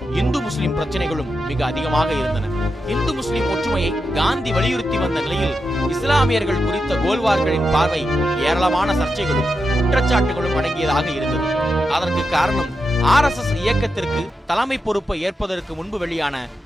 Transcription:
<<
  \new Staff \with { instrumentName = "Pipe organ" } { \time 3/4 \key f \minor \tempo 4 = 76 << { r2. | r8 c''8 bes'8. aes'16 g'8 e''8 | c''16 bes'8 des''16 c''8 bes'8 aes'4 | c''8 f''16 ees''16 d''16 c''16 bes'16 c''16 d''16 ees''16 f''16 ees''16 |
d''8 f''8 d''16 ees''16 f''16 d''16 ees''16 d''16 c''16 bes'16 | c''4 d''8 ees''16 d''16 c''8 bes'8 | } \\ { g'16 f'8 aes'16 g'8 f'8 ees'4 | f'8 aes'16 g'16 f'16 ees'16 des'16 ees'16 e'16 f'16 g'16 f'16 | e'8 g'8 e'16 f'16 g'16 e'16 f'16 ees'16 des'16 c'16 | c'8 g'8 f'8. ees'16 d'8 b'8 |
g'16 f'8 aes'16 g'8 f'8 ees'4 | r2. | } >> }
  \new Staff \with { instrumentName = "Pipe organ" } { \clef bass \time 3/4 \key f \minor <b,, b,>8 <d, d>8 <b,, b,>16 <c, c>16 <d, d>16 <b,, b,>16 <c, c>16 <bes,, bes,>16 <aes,, aes,>16 <g,, g,>16 | <aes,, aes,>8 <bes,, bes,>8 <c, c>8 <f,, f,>8 <g,, g,>8 <bes,, bes,>8 | <c, c>8 <des, des>8 <c, c>8 <g,, g,>8 <aes,, aes,>8 <bes,, bes,>8 | <ees, ees>4 <d, d>8 <c, c>8 <b,, b,>8 <d, d>8 |
<b,, b,>4 <c, c>8 <d, d>8 <c, c>8 <ees, ees>8 | <f, f>8 <c, c>8 <bes,, bes,>8. <aes,, aes,>16 <g,, g,>8 <ees, ees>8 | }
>>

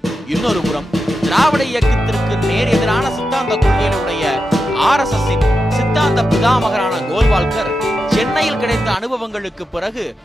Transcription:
<<
  \new Staff \with { instrumentName = "Clean electric guitar" } { \time 6/8 \key a \minor \tempo 4. = 67 r2. | a'16 e''16 c''16 a'16 g'16 d''16 b'16 g'16 d''16 b'16 c''16 a'16 | g'16 d''16 b'16 a'16 g'16 d''16 b'16 g'16 d''16 b'16 c''16 b'16 | a'16 e''16 c''16 a'16 g'16 d''16 b'16 g'16 d''16 b'16 c''16 a'16 |
a'16 e''16 c''16 a'16 g'16 d''16 b'16 g'16 d''16 b'16 c''16 a'16 | }
  \new Staff \with { instrumentName = "Clean electric guitar" } { \clef bass \time 6/8 \key a \minor << { r2. | g'8 b4 g4 b8 | <e g d' g'>8 b16 d'8. g4 d'8 | g'8 b2~ b8 |
e'8 e'4 c'4 e'8 | } \\ { r2. | a,4 e4 e,4 | g,4 e4 g,4 | a,4 e8 a,8 b,8 c8 |
d4 a4 a,4 | } >> }
  \new Staff \with { instrumentName = "Picked electric bass" } { \clef bass \time 6/8 \key a \minor r2. | a,,2 r4 | g,,8 r2 gis,,8 | a,,2 r4 |
d,8 r2 bes,,8 | }
  \new DrumStaff \with { instrumentName = "Drums" } \drummode { \time 6/8 sn8 sn16 sn16 sn8 sn16 sn16 sn16 sn16 sn8 | <hh bd>8 hh8 hh8 <hh sn>8 hh8 hh8 | <hh bd>8 hh8 hh8 <hh sn>8 hh8 hh8 | <hh bd>8 hh8 hh8 <hh sn>8 hh8 hh8 |
<hh bd>8 hh8 hh8 <hh sn>8 hh8 hh8 | }
>>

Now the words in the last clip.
இன்னொரு புறம் திராவிட இயக்கத்திற்கு நேர் எதிரான சித்தாந்த கொள்கைகளை உடைய ஆர் எஸ் எஸ் சித்தாந்த பிதாமகரான கோல்வால்கர் சென்னையில் கிடைத்த அனுபவங்களுக்கு பிறகு